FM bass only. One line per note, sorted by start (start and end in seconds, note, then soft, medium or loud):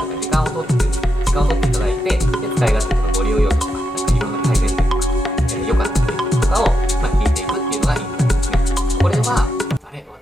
0.33 0.41 F#1 medium
0.80 0.96 F#1 medium
1.03 1.26 E1 medium
1.27 1.35 E1 medium
1.40 1.91 F#1 medium
2.10 2.17 A1 loud
2.21 2.29 F#1 medium
2.67 2.83 F#1 medium
2.91 3.32 E1 loud
3.38 3.46 F#1 medium
3.51 3.57 C#2 loud
4.08 4.16 F#1 medium
4.55 4.71 F#1 medium
4.78 5.19 E1 medium
5.38 5.45 C#2 medium
5.72 5.80 A1 medium
5.96 6.04 F#1 loud
6.42 6.58 F#1 medium
6.66 7.07 E1 loud
7.13 7.21 F#1 medium
7.26 7.32 C#2 loud
7.83 7.91 F#1 medium
8.30 8.46 F#1 medium
8.54 8.94 E1 medium
9.00 9.09 F#2 loud
9.37 9.43 F#1 medium